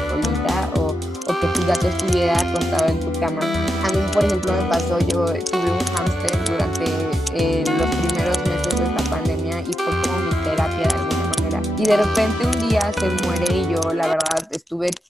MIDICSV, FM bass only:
0, 0, Header, 1, 2, 480
1, 0, Start_track
1, 0, Tempo, 530973
1, 922, Time_signature, 4, 2, 24, 8
1, 12776, End_track
2, 0, Start_track
2, 0, Title_t, "FM bass"
2, 0, Program_c, 0, 39
2, 0, Note_on_c, 0, 38, 105
2, 138, Note_off_c, 0, 38, 0
2, 204, Note_on_c, 0, 38, 100
2, 376, Note_off_c, 0, 38, 0
2, 444, Note_on_c, 0, 38, 98
2, 616, Note_off_c, 0, 38, 0
2, 683, Note_on_c, 0, 41, 97
2, 1029, Note_off_c, 0, 41, 0
2, 1283, Note_on_c, 0, 41, 109
2, 1369, Note_off_c, 0, 41, 0
2, 1403, Note_on_c, 0, 41, 103
2, 1576, Note_off_c, 0, 41, 0
2, 1642, Note_on_c, 0, 41, 96
2, 1815, Note_off_c, 0, 41, 0
2, 1886, Note_on_c, 0, 41, 98
2, 2058, Note_off_c, 0, 41, 0
2, 2124, Note_on_c, 0, 41, 99
2, 2296, Note_off_c, 0, 41, 0
2, 2363, Note_on_c, 0, 41, 92
2, 2535, Note_off_c, 0, 41, 0
2, 2604, Note_on_c, 0, 40, 101
2, 2949, Note_off_c, 0, 40, 0
2, 3203, Note_on_c, 0, 40, 95
2, 3289, Note_off_c, 0, 40, 0
2, 3324, Note_on_c, 0, 40, 99
2, 3496, Note_off_c, 0, 40, 0
2, 3564, Note_on_c, 0, 40, 97
2, 3736, Note_off_c, 0, 40, 0
2, 3807, Note_on_c, 0, 40, 97
2, 3978, Note_off_c, 0, 40, 0
2, 4042, Note_on_c, 0, 40, 97
2, 4215, Note_off_c, 0, 40, 0
2, 4283, Note_on_c, 0, 40, 104
2, 4456, Note_off_c, 0, 40, 0
2, 4523, Note_on_c, 0, 42, 107
2, 4869, Note_off_c, 0, 42, 0
2, 5123, Note_on_c, 0, 42, 96
2, 5209, Note_off_c, 0, 42, 0
2, 5243, Note_on_c, 0, 42, 106
2, 5416, Note_off_c, 0, 42, 0
2, 5483, Note_on_c, 0, 42, 92
2, 5656, Note_off_c, 0, 42, 0
2, 5727, Note_on_c, 0, 42, 104
2, 5898, Note_off_c, 0, 42, 0
2, 5963, Note_on_c, 0, 42, 99
2, 6135, Note_off_c, 0, 42, 0
2, 6201, Note_on_c, 0, 42, 92
2, 6374, Note_off_c, 0, 42, 0
2, 6445, Note_on_c, 0, 37, 91
2, 6617, Note_off_c, 0, 37, 0
2, 6683, Note_on_c, 0, 38, 103
2, 6855, Note_off_c, 0, 38, 0
2, 7044, Note_on_c, 0, 38, 101
2, 7130, Note_off_c, 0, 38, 0
2, 7164, Note_on_c, 0, 38, 101
2, 7336, Note_off_c, 0, 38, 0
2, 7402, Note_on_c, 0, 38, 95
2, 7575, Note_off_c, 0, 38, 0
2, 7645, Note_on_c, 0, 38, 102
2, 7817, Note_off_c, 0, 38, 0
2, 7882, Note_on_c, 0, 38, 94
2, 8055, Note_off_c, 0, 38, 0
2, 8119, Note_on_c, 0, 38, 101
2, 8293, Note_off_c, 0, 38, 0
2, 8364, Note_on_c, 0, 41, 93
2, 8709, Note_off_c, 0, 41, 0
2, 8964, Note_on_c, 0, 41, 107
2, 9050, Note_off_c, 0, 41, 0
2, 9084, Note_on_c, 0, 41, 107
2, 9256, Note_off_c, 0, 41, 0
2, 9324, Note_on_c, 0, 41, 99
2, 9496, Note_off_c, 0, 41, 0
2, 9565, Note_on_c, 0, 41, 101
2, 9737, Note_off_c, 0, 41, 0
2, 9804, Note_on_c, 0, 41, 106
2, 9976, Note_off_c, 0, 41, 0
2, 10046, Note_on_c, 0, 41, 98
2, 10218, Note_off_c, 0, 41, 0
2, 10284, Note_on_c, 0, 40, 96
2, 10629, Note_off_c, 0, 40, 0
2, 10883, Note_on_c, 0, 40, 90
2, 10969, Note_off_c, 0, 40, 0
2, 11003, Note_on_c, 0, 40, 105
2, 11176, Note_off_c, 0, 40, 0
2, 11242, Note_on_c, 0, 40, 100
2, 11415, Note_off_c, 0, 40, 0
2, 11485, Note_on_c, 0, 40, 102
2, 11657, Note_off_c, 0, 40, 0
2, 11721, Note_on_c, 0, 40, 98
2, 11895, Note_off_c, 0, 40, 0
2, 11961, Note_on_c, 0, 40, 105
2, 12134, Note_off_c, 0, 40, 0
2, 12205, Note_on_c, 0, 42, 110
2, 12549, Note_off_c, 0, 42, 0
2, 12776, End_track
0, 0, End_of_file